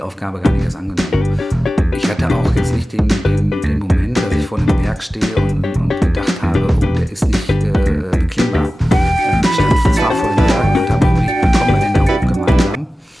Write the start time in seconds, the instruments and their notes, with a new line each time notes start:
0.45 slap bass E1, hollow-body jazz guitar D4 G4 B4, kick, closed hi-hat
0.60 snare
0.72 closed hi-hat
0.88 muted slap bass stroke
0.98 muted slap bass stroke, snare, closed hi-hat
1.13 slap bass G1, hollow-body jazz guitar D4 G4 B4
1.25 closed hi-hat
1.39 hollow-body jazz guitar D4 G4 C#5
1.50 slap bass E1, closed hi-hat
1.66 hollow-body jazz guitar D4 G4 C#5
1.78 slap bass E2, kick, closed hi-hat
1.92 hollow-body jazz guitar D4 G4 B4
2.04 snare, closed hi-hat
2.18 slap bass E2
2.30 slap bass E1, hollow-body jazz guitar D4 G4 B4, closed hi-hat
2.45 slap bass D#1, kick, snare
2.57 slap bass E1, hollow-body jazz guitar D4 G4 B4, closed hi-hat
2.72 snare
2.84 closed hi-hat
2.99 muted slap bass stroke, kick
3.10 muted slap bass stroke, snare, closed hi-hat
3.25 slap bass G1, hollow-body jazz guitar D4 G4 B4
3.37 closed hi-hat
3.52 hollow-body jazz guitar D4 G4 B4
3.62 slap bass D2, closed hi-hat
3.90 slap bass E2, kick, closed hi-hat
4.16 hollow-body jazz guitar D4 G4 B4, muted slap bass stroke, snare, closed hi-hat
4.30 slap bass D2, hollow-body jazz guitar D4 G4 B4
4.42 closed hi-hat
4.57 slap bass D#1, snare
4.68 slap bass E1, hollow-body jazz guitar D4 G4 B4, kick, closed hi-hat
4.85 snare
4.96 closed hi-hat
5.10 muted slap bass stroke
5.22 muted slap bass stroke, snare, closed hi-hat
5.37 slap bass G1, hollow-body jazz guitar D4 G4 B4
5.49 closed hi-hat
5.64 hollow-body jazz guitar D4 G4 C#5
5.74 slap bass E1, closed hi-hat
5.90 hollow-body jazz guitar D4 G4 C#5
6.02 slap bass E2, kick, closed hi-hat
6.17 hollow-body jazz guitar D4 G4 B4
6.28 snare, closed hi-hat
6.43 slap bass E2
6.54 slap bass E1, hollow-body jazz guitar D4 G4 B4, closed hi-hat
6.69 slap bass D#1, kick, snare
6.81 slap bass E1, hollow-body jazz guitar D4 G4 B4, closed hi-hat
6.96 snare
7.07 closed hi-hat
7.22 muted slap bass stroke, kick
7.34 muted slap bass stroke, snare, closed hi-hat
7.49 slap bass G1, hollow-body jazz guitar D4 G4 B4
7.61 closed hi-hat
7.75 hollow-body jazz guitar D4 G4 B4, kick
7.86 slap bass D2, closed hi-hat
8.13 slap bass E2, kick, closed hi-hat
8.39 hollow-body jazz guitar D4 G4 B4, muted slap bass stroke, snare, closed hi-hat
8.54 slap bass D2, hollow-body jazz guitar D4 G4 B4
8.65 open hi-hat
8.80 slap bass D#1, snare
8.91 slap bass E1, tonewheel organ E3, hollow-body jazz guitar D4 G4 B4, flute G5, kick, closed hi-hat
9.06 snare, closed hi-hat
9.18 tonewheel organ D4 F#4, closed hi-hat
9.33 slap bass A1, closed hi-hat
9.44 tonewheel organ E3, flute B5, snare, closed hi-hat
9.58 slap bass G1, tonewheel organ G3 D4 F#4, hollow-body jazz guitar D4 G4 B4
9.71 tonewheel organ F#4, kick, closed hi-hat
9.85 slap bass A1, hollow-body jazz guitar D4 G4 C#5, kick, closed hi-hat
9.96 horn section G3 E4 B4, tonewheel organ D4 F#4, flute A5, closed hi-hat
10.10 tonewheel organ E3, hollow-body jazz guitar D4 G4 C#5, closed hi-hat
10.23 tonewheel organ D4 F#4, muted slap bass stroke, closed hi-hat
10.37 slap bass A1, horn section G3 E4 B4, hollow-body jazz guitar D4 G4 B4, kick, closed hi-hat
10.49 tonewheel organ E3, flute G5, muted slap bass stroke, snare, closed hi-hat
10.63 slap bass G1, tonewheel organ G3 D4 F#4, closed hi-hat
10.75 hollow-body jazz guitar D4 G4 B4, tonewheel organ D4 F#4, open hi-hat
10.89 slap bass D#1, snare, closed hi-hat
11.01 slap bass E1, tonewheel organ E3, hollow-body jazz guitar D4 G4 B4, flute G5, kick, closed hi-hat
11.16 snare, closed hi-hat
11.28 tonewheel organ D4 F#4, closed hi-hat
11.42 slap bass A1, kick, closed hi-hat
11.54 tonewheel organ E3, snare, closed hi-hat
11.68 slap bass G1, tonewheel organ G3 D4 F#4, hollow-body jazz guitar D4 G4 B4
11.81 tonewheel organ D4 F#4, closed hi-hat
11.94 slap bass G1, hollow-body jazz guitar D4 G4 B4, kick, closed hi-hat
12.06 horn section G3 E4 B4, tonewheel organ D4 F#4, closed hi-hat
12.22 slap bass B1, tonewheel organ E3, closed hi-hat
12.33 tonewheel organ D4 F#4, closed hi-hat
12.47 slap bass B1, horn section G3 E4 B4, hollow-body jazz guitar D4 G4 B4, kick, closed hi-hat
12.59 hollow-body jazz guitar D4 G4 B4, snare, closed hi-hat